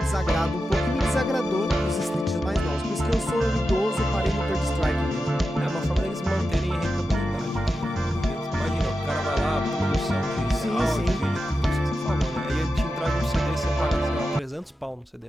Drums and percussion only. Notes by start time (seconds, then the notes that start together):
0.01 open hi-hat, muted conga, low conga
0.29 kick, snare, crash
0.72 kick, snare
1.01 kick, snare
1.70 kick, snare, crash
2.00 snare
2.14 high tom
2.27 mid tom
2.42 floor tom
2.56 kick, crash, cowbell, muted conga
2.84 open hi-hat, muted conga, high conga
2.99 closed hi-hat
3.12 kick, snare, closed hi-hat, cowbell
3.29 high conga, low conga
3.41 open hi-hat, muted conga
3.55 closed hi-hat, low conga
3.69 kick, closed hi-hat, cowbell, muted conga, high conga
3.97 open hi-hat
4.12 closed hi-hat, high conga
4.26 kick, snare, closed hi-hat, cowbell
4.55 open hi-hat
4.71 closed hi-hat
4.83 kick, closed hi-hat, cowbell, muted conga
5.11 open hi-hat, high conga
5.26 closed hi-hat
5.39 kick, snare, closed hi-hat, cowbell
5.56 high conga, low conga
5.68 open hi-hat
5.83 closed hi-hat, low conga
5.96 kick, closed hi-hat, cowbell, high conga
6.24 open hi-hat
6.40 closed hi-hat, high conga
6.53 kick, snare, closed hi-hat, cowbell, muted conga
6.82 snare, open hi-hat
6.98 closed hi-hat
7.10 kick, closed hi-hat, cowbell, muted conga
7.39 open hi-hat, high conga
7.54 closed hi-hat
7.67 kick, snare, closed hi-hat, cowbell
7.83 high conga, low conga
7.95 open hi-hat, muted conga
8.11 closed hi-hat, low conga
8.24 kick, closed hi-hat, cowbell, muted conga, high conga
8.52 open hi-hat, muted conga
8.67 closed hi-hat, high conga
8.81 kick, snare, closed hi-hat, cowbell
9.10 open hi-hat
9.24 closed hi-hat
9.36 kick, closed hi-hat, cowbell, muted conga
9.66 open hi-hat, muted conga, high conga
9.81 closed hi-hat
9.94 kick, snare, closed hi-hat, cowbell, muted conga
10.10 high conga, low conga
10.23 open hi-hat
10.37 closed hi-hat, low conga
10.50 kick, closed hi-hat, cowbell, muted conga, high conga
10.78 open hi-hat, muted conga
10.94 closed hi-hat, high conga
11.07 kick, snare, closed hi-hat, cowbell, muted conga
11.36 open hi-hat, muted conga
11.52 closed hi-hat
11.64 kick, closed hi-hat, cowbell
11.91 open hi-hat, muted conga, high conga
12.08 closed hi-hat
12.21 kick, snare, closed hi-hat, cowbell
12.36 high conga, low conga
12.50 open hi-hat
12.64 closed hi-hat, low conga
12.78 kick, closed hi-hat, cowbell, muted conga, high conga
13.05 open hi-hat, muted conga
13.21 closed hi-hat, high conga
13.34 kick, snare, closed hi-hat, cowbell, muted conga
13.63 open hi-hat, muted conga
13.79 closed hi-hat
13.91 kick, closed hi-hat, cowbell
14.19 open hi-hat, muted conga, high conga
14.35 closed hi-hat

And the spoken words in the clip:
desagrada um pouco e me desagradou dos streets mais novos. Por isso que eu sou idoso, parei no Third Strike mesmo. É uma forma deles manterem rentabilidade também, né? Não adianta, imagina, o cara vai lá, produção de Sim, áudio, sim. Vídeo, tudo isso que você falou, né? Aí ele te entrega um CD, você paga, sei lá, 300 pau no CD.